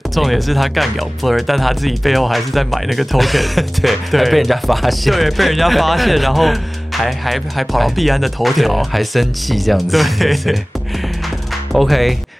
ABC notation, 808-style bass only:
X:1
M:4/4
L:1/16
Q:1/4=157
K:Fm
V:1 name="808-style bass" clef=bass
E,,3 E,,12 z | A,,,2 A,,, A,,,2 A,, A,,, z3 A,,,3 A,, z2 | F,,,2 C,, F,,12 z | D,,2 D,, D,,3 D,,4 D,,3 C,, D,,2 |
E,,3 E,,12 z | A,,,2 A,,, A,,,2 A,, A,,, z3 A,,,3 A,, z2 | F,,,2 C,, F,,12 z | D,,2 D,, D,,3 D,,4 D,,2 D,,2 D,,2 |]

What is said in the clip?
重点是他干掉 Blur，但他自己背后还是在买那个 token，对，对还被人家发现，对，被人家发现，然后还还还跑到币安的头，条，还生气这样子。对 OK，